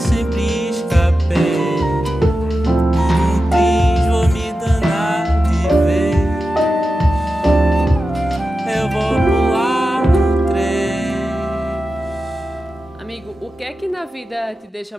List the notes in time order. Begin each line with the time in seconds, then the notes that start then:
Already playing: G3 A#3 C4 D4 F4 A#4 C5
0.05 D2, kick, closed hi-hat
0.32 closed hi-hat
0.48 closed hi-hat
0.76 closed hi-hat
0.91 D#2, kick, closed hi-hat
1.20 closed hi-hat
1.35 G3 D4 F4, snare, clap, closed hi-hat
1.77 C#2, closed hi-hat
2.05 closed hi-hat
2.21 D2 A3 A4, kick, closed hi-hat
2.50 closed hi-hat
2.65 F3 C4 E4, closed hi-hat
2.93 snare, closed hi-hat
3.09 snare, clap, closed hi-hat
3.52 F4 F5, closed hi-hat
3.79 C2, kick, closed hi-hat
3.96 D2, closed hi-hat
4.23 kick, closed hi-hat
4.40 closed hi-hat
4.66 kick, closed hi-hat
4.82 E4 E5, snare, clap, closed hi-hat
5.25 D2, closed hi-hat
5.53 closed hi-hat
5.64 C#5
5.69 D#2 G3 D4 F4 D5, closed hi-hat
6.12 D#2, kick, closed hi-hat
6.41 closed hi-hat
6.56 D#4 D#5, closed hi-hat
6.83 closed hi-hat
7.00 D2, kick, closed hi-hat
7.27 closed hi-hat
7.43 D2 F3 G3 C4 D4 E4 D5, closed hi-hat
7.72 closed hi-hat
7.87 C2, kick, closed hi-hat
8.15 closed hi-hat
8.31 closed hi-hat
8.59 closed hi-hat
8.73 C#2, closed hi-hat
9.01 closed hi-hat
9.10 C4
9.16 D2 E4, kick
9.21 F4
9.26 G4
9.97 C4
10.02 D2 E4, kick
10.08 F4
10.13 G4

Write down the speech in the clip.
sempre escapei por um triz, vou me danar de vez. Eu vou pular no trem. Amigo, o que é que na vida te deixa